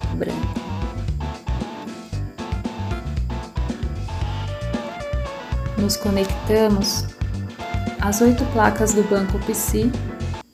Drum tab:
CC |----------------|----------------|x---------------|----------------|
HH |x-x-x-o-x-x-x-o-|x-xxx-o-x-x-xxo-|--xxx-x-x-x-xxo-|x-xxx-x-x-x-xxo-|
SD |----o--o-o-oo-o-|----o--o-o--oo--|----o--o---oo-o-|----o--o-o-ooo--|
BD |o--o--o-o--o----|---o--o-o--o-o--|o------o--oo----|o------o---o-o--|

CC |----------------|
HH |x-xxx-x-x-x-x-o-|
SD |----o--o---oo-o-|
BD |o------o--oo----|